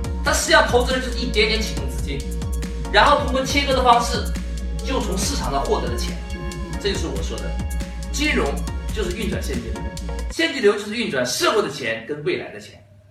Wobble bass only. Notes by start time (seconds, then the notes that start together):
0.04 A#1
0.91 A#1
1.81 A1
2.07 G#1
2.20 A#1
2.80 A1
3.06 A#1
3.50 A#1
4.36 A#1
5.65 A#1
6.30 A#1
6.95 A#1
7.81 A#1
8.71 A1
8.97 G#1
9.11 B1
9.97 A#1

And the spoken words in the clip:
它实际上投资的就是一点点启动资金。然后通过切割的方式，就从市场上获得的钱，这就是我说的，金融就是运转现金流，现金流就是运转社会的钱跟未来的钱。